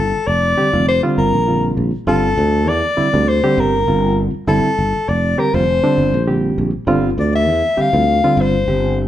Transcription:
Already playing: G1 A4
0.27 F1 D5
0.57 D3 G3 C4 G4
0.73 F1 D3 G3 C4 F4
0.88 C4 G4 C5
1.03 D3 G3 C4 F4
1.18 G1 A#4
1.34 A#1
1.48 D3 G3 C4 F4
1.77 A#1
2.07 G1 D3 G3 C4 F4 A4
2.38 D2 C4 D4
2.67 E2 D5
2.97 D3 G3 C4 E4, muted fretless electric bass stroke
3.13 D2 D3 G3 C4 D4
3.28 C4 G4 C5
3.44 D3 G3 C4 G4
3.58 G1 A#4
3.88 G1 D3 G3 C4 F4
4.34 muted fretless electric bass stroke
4.47 G1 D3 G3 C4 E4 A4
4.78 G1 C4 D4
5.09 F1 D5
5.38 D3 G3 C4 G4 A#4
5.54 F1 D3 G3 C4 F4 C5
5.68 C4 F4
5.83 D3 G3 C4 D4
5.98 G1
6.14 A#1
6.27 D3 G3 C4 G4
6.58 A#1
6.87 G1 D3 G3 C4 F4
7.18 D2 C4 F4 D5
7.35 E5
7.48 E2
7.77 D3 G3 C4 G4 F5, muted fretless electric bass stroke
7.93 D2 D3 G3 C4 F4
8.24 D3 G3 C4 F4
8.37 G1 C5
8.68 G1 D3 G3 C4 G4

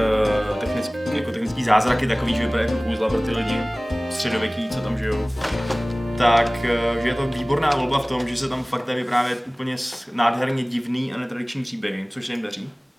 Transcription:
Already playing: G1
0.11 C4 A4
0.25 C3 G3 A#3 D#4 G4 C5
0.50 A#3 D#4 F4 G4 D5
0.65 F2 F3 C4 D#4 G4 A4 D#5
0.93 D#4 C5
1.06 F3 C4 D#4 A4
1.45 A#1 F3 C4 D#4 A4
1.87 C2 F3 C4 D#4 A4
2.14 C4 D#4 A4
2.28 D2 D3 F3 C4 D4 F4 A4
2.32 D5
2.68 D3 F3 C4 D4 F4 A4 C5
3.08 A1 D3 F3 C4 D4 A4
3.33 A4 F5
3.48 D3 F3 C4 D4 A4
3.73 C4 D4 G4 A4 D#5
3.90 F2 F3 C4 D#4 A4
4.30 F3 C4 D#4 A4
4.70 C2 F3 C4 D#4 A4
5.12 F3 C4 D#4 A4
5.36 C4 D#4 A4
5.50 A#1 A#2 D3 F3 A#3 D4 F4 D5
5.54 A4

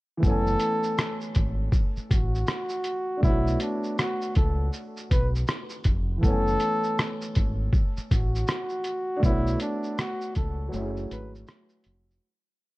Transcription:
0.17 E3 A3
0.23 F#1 B3 C#4 A4, kick, shaker
0.30 G#5
0.47 shaker
0.60 closed hi-hat, shaker
0.83 shaker
0.98 cross-stick, shaker
1.21 shaker
1.35 G#1, kick, closed hi-hat, shaker
1.72 kick, shaker
1.97 muted fingered electric bass stroke, shaker
2.11 A1 F#4, kick, closed hi-hat, shaker
2.35 shaker
2.47 cross-stick, shaker
2.69 shaker
2.84 closed hi-hat, shaker
3.17 A3 D4
3.23 B1 B3 E4 C#5, kick, shaker
3.29 F#4
3.47 shaker
3.60 D4, closed hi-hat, shaker
3.83 shaker
3.98 F#4, cross-stick, shaker
4.22 shaker
4.35 C#2 A4, kick, closed hi-hat, shaker
4.73 shaker
4.97 shaker
5.11 B1 B4, kick, closed hi-hat, shaker
5.35 shaker
5.47 cross-stick, shaker
5.69 shaker
5.84 F1, kick, closed hi-hat, shaker
6.18 E3 A3
6.23 F#1 B3 A4, kick, shaker
6.27 C#4 G#5
6.47 shaker
6.60 closed hi-hat, shaker
6.84 shaker
6.99 cross-stick, shaker
7.22 shaker
7.35 G#1, kick, closed hi-hat, shaker
7.73 kick, shaker
7.97 muted fingered electric bass stroke, shaker
8.11 A1 F#4, kick, closed hi-hat, shaker
8.35 shaker
8.47 cross-stick, shaker
8.69 shaker
8.84 closed hi-hat, shaker
9.17 A3 D4
9.23 B1 B3 E4 C#5, kick, shaker
9.30 F#4
9.47 shaker
9.60 D4, closed hi-hat, shaker
9.83 shaker
9.98 F#4, cross-stick, shaker
10.21 shaker
10.35 C#2 A4, kick, closed hi-hat, shaker
10.69 F#3 A3
10.73 F#1 C#4, shaker
10.78 E4 G#4
10.97 shaker
11.11 G#1 B4, closed hi-hat, shaker
11.35 shaker
11.47 cross-stick, shaker
11.69 shaker
11.84 F1, closed hi-hat, shaker
12.11 shaker

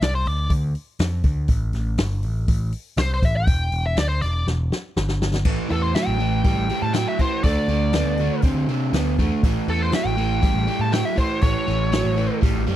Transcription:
0.01 C2 D5, snare, open hi-hat
0.15 C5
0.26 D2 D5, open hi-hat
0.50 D2, kick, open hi-hat
0.75 open hi-hat
0.99 F2, snare, open hi-hat
1.24 D2, kick, open hi-hat
1.48 A1, kick, open hi-hat
1.73 A1, snare, open hi-hat
1.98 G1, snare, open hi-hat
2.23 A1, open hi-hat
2.48 A1, kick, open hi-hat
2.72 open hi-hat
2.97 C2 C5, snare, open hi-hat
3.14 C5
3.22 A1 E5, kick, open hi-hat
3.36 G5
3.47 E1, kick, open hi-hat
3.72 E1, open hi-hat
3.86 E5
3.97 D2 D5, snare, open hi-hat
4.09 C5
4.21 E1 D5, snare, open hi-hat
4.47 E1, snare
4.72 snare
4.97 G1, snare
5.08 snare
5.22 snare
5.34 snare
5.45 A1 A2 E3, kick, crash
5.69 E2 A2 E3 A4, open hi-hat
5.82 C5
5.95 A2 F#3 E5, snare, open hi-hat
6.06 A1 G5
6.19 A2 E3, open hi-hat
6.44 A1 A2 G3, kick, open hi-hat
6.58 A1
6.69 A2 G3, open hi-hat
6.82 A2 A5
6.93 A2 F#3 G5, snare, open hi-hat
7.08 E5
7.19 A2 E3 C5, kick, open hi-hat
7.43 D2 D3 A3 D5, kick, open hi-hat
7.68 D2 D3 A3, open hi-hat
7.93 D3 B3, snare, open hi-hat
8.05 D2
8.17 D3 A3, open hi-hat
8.42 D2 D3 C4, kick, open hi-hat
8.55 D2
8.67 C3 D3 C4, open hi-hat
8.93 D2 D3 B3, snare, open hi-hat
9.18 E2 D3 A3, kick, open hi-hat
9.43 A1 A2 E3, kick, open hi-hat
9.68 E2 A2 E3 A4, open hi-hat
9.82 C5
9.92 A2 F#3 E5, snare, open hi-hat
10.05 A1 G5
10.17 A2 E3, open hi-hat
10.42 A1 A2 G3, kick, open hi-hat
10.55 A1
10.67 A2 G3, open hi-hat
10.80 A2 A5
10.92 A2 F#3 G5, snare, open hi-hat
11.05 E5
11.16 A2 E3 C5, kick, open hi-hat
11.42 A1 A2 E3 C#5, kick, open hi-hat
11.67 A1 A2 E3, snare, open hi-hat
11.92 A2 F#3, snare, open hi-hat
12.05 A1
12.16 A2 E3, open hi-hat
12.41 A1 A2 G3, kick, open hi-hat
12.55 A1
12.67 F#2 A2 G3, open hi-hat

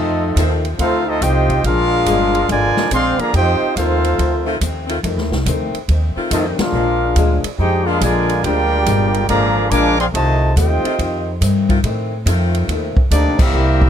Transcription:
Already playing: F2 D#3 A3 C4 D#4 F4 A4 D#5
0.36 D#2 F2 D#3 F3 A3 C4 D#4 A4, kick, hi-hat pedal, ride
0.65 ride
0.78 D2 F2 D#3 A3 C4 D#4 F4 A4 C5 F5, kick, ride
1.07 A3 C4 D#4 F4 A4 D#5
1.21 C2 F2 D#3 A3 C4 D#4 F4 G4 C5 D#5 G5, kick, hi-hat pedal, ride
1.50 kick, ride
1.64 A#1 A#2 F3 G#3 D4 F4 G#4 A#4 F5, kick, ride
2.06 G1 A#2 F3 G#3 A#3 D4 G#4, kick, hi-hat pedal, ride
2.35 ride
2.49 G#1 A#2 D3 F3 G#3 D4 F4 A#4 D5 G#5, kick, ride
2.77 muted upright bass stroke, snare
2.91 A#1 A#2 F3 G#3 C4 D4 G#4 D5 F5 C6, kick, hi-hat pedal, ride
3.19 D3 F3 A#3 G#4 D5 F5 A#5, muted upright bass stroke, ride
3.33 F2 D#3 A3 C4 D#4 F4 G4 C5 D#5 G5, kick, ride
3.61 muted upright bass stroke
3.76 D#2 F2 D#3 A3 C4 D#4 F4 A4 C5 F5, kick, hi-hat pedal, ride
4.04 ride
4.19 D2 F2 D#3 A3 C4, kick, ride
4.46 D#3 A3 C4 F4
4.61 D#2 F2 D#3 A3 C4, kick, hi-hat pedal, ride
4.87 D#3 A3 C4 F4, ride
5.03 F2 D#3 A3 C4, kick, ride
5.16 D#2, snare
5.31 C2, snare
5.46 D2 F2 D#3 A3 C4, kick, hi-hat pedal, ride
5.74 muted upright bass stroke, ride
5.88 D#2 F2 D#3 A3 C4, kick, ride
6.16 D#3 A3 C4 F4, muted upright bass stroke
6.31 F2 D#3 A3 C4 D#4 F4 A4 D#5, kick, hi-hat pedal, ride
6.58 G#3 D4 F4 G#4 A#4 F5, muted upright bass stroke, snare, ride
6.72 A#1 A#2 D3 F3 G#3 A#3 F4
6.77 D4
7.16 D2 A#2 F3 G#3 D4, kick, hi-hat pedal, ride
7.44 muted upright bass stroke, ride
7.57 F2 A#2 F3 G#3 D#4 G4 G#4 C5 G5, kick
7.61 D4
7.85 D3 G#3 A#3 D4 F4 G#4 A#4 F5
8.00 A#1 A#2 D3 F3 G#3 D4 F4 A#4 D5 G#5, kick, hi-hat pedal, ride
8.29 ride
8.43 D2 A#2 D3 F3 G#3 A#3 D4 F4 G4 A#4 D5 G5, kick, ride
8.47 D4
8.86 G1 A#2 F3 G#3 D4, kick, hi-hat pedal, ride
9.14 ride
9.27 G#1 A#2 D3 F3 G#3 A#3 D4 G#4 D5 F5 A#5, kick, ride
9.70 A#1 A#2 D3 F3 G#3 A#3 D4 A#4 F5 G#5 D6, kick, hi-hat pedal, ride
9.99 C4 G#4 D5 F5 C6, ride
10.12 C2 F2 C3 D#3 A3 C4 F4 C5 D#5 A5, kick, ride
10.55 D#2 F2 D#3 A3 C4 D#4 F4 G4 C5 D#5 G5, kick, hi-hat pedal, ride
10.84 D#3 A3 C4 F4, muted upright bass stroke, ride
10.99 F2 D#3 A3 C4, kick, ride
11.41 F2 G2 D#3 A3 C4, kick, hi-hat pedal, ride
11.68 D#3 A3 C4 F4, kick, ride
11.83 F2 A2 D#3 A3 C4, kick, ride
12.26 F2 D#3 A3 C4 F4, kick, hi-hat pedal, ride
12.55 ride
12.68 D#2 F2 D#3 A3 C4, kick, ride
12.96 muted upright bass stroke, kick
13.11 D2 F2 D#3 A3 A#3 C4 D4 D#4 G4 D5, kick, hi-hat pedal, ride
13.24 C2
13.39 A1 G3 A#3 C4 E4 G4 A#4 E5, kick, crash
13.53 C2 C3 G3 A#3 E4
13.82 kick

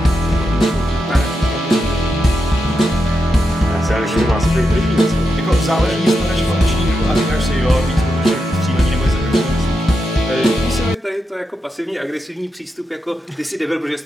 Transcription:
Already playing: E3 G#3 D4 E4 G#4 B4
0.05 E1 E2, kick, open hi-hat
0.33 G#3, kick
0.47 G#1
0.60 E3, snare, open hi-hat
0.73 E1
0.88 D4
1.15 G#3, kick, open hi-hat
1.43 E4, kick
1.70 D4, snare, open hi-hat
1.83 E1
1.97 E3
2.11 C#2
2.24 E1 E2, kick, open hi-hat
2.52 G#3, kick
2.65 D2, snare
2.78 E3, snare, open hi-hat
2.92 E1
3.05 D4
3.33 G#3, kick, open hi-hat
3.49 snare
3.61 E2 E4, kick
3.88 D4, kick
4.15 C#2 E3, snare
4.30 kick
4.43 E1 E3 C#4 A4 C#5, kick, open hi-hat
4.70 A3, kick
4.84 C#2
4.97 E3, snare, open hi-hat
5.12 E1
5.26 C#4
5.52 A3, kick, open hi-hat
5.79 E4, kick
6.06 C#4, snare, open hi-hat
6.20 E1
6.34 E3
6.47 F#2
6.61 E1 E3, kick, open hi-hat
6.88 A3, kick
7.01 F#1, snare
7.15 E3, snare, open hi-hat
7.30 E1
7.44 C#4
7.70 A3, kick, open hi-hat
7.97 E2 E4, kick
8.24 C#4, snare, open hi-hat
8.51 F#2 E3
8.78 E1 E3, kick, open hi-hat
8.83 G#4
9.06 A3, kick
9.21 C#2
9.33 E3, snare, open hi-hat
9.49 E1
9.61 C#4
9.88 A3, kick, open hi-hat
10.15 E4, kick
10.43 C#4, snare, open hi-hat
10.57 E1
10.72 E3
10.85 F#2

